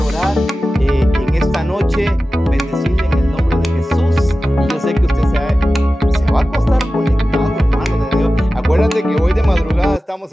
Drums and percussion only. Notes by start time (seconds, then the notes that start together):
0.49 finger snap
0.76 kick
1.02 kick
1.28 kick
1.54 finger snap
1.81 kick
2.07 kick
2.46 kick
2.60 finger snap
2.86 kick
3.12 kick
3.39 kick
3.65 finger snap
4.18 kick
4.70 finger snap
4.97 kick
5.23 kick
5.49 kick
5.75 finger snap
6.02 kick
6.28 kick
6.67 kick
6.81 finger snap
7.07 kick
7.60 kick
7.86 finger snap
8.39 kick
8.91 finger snap
9.18 kick
9.44 kick
9.70 kick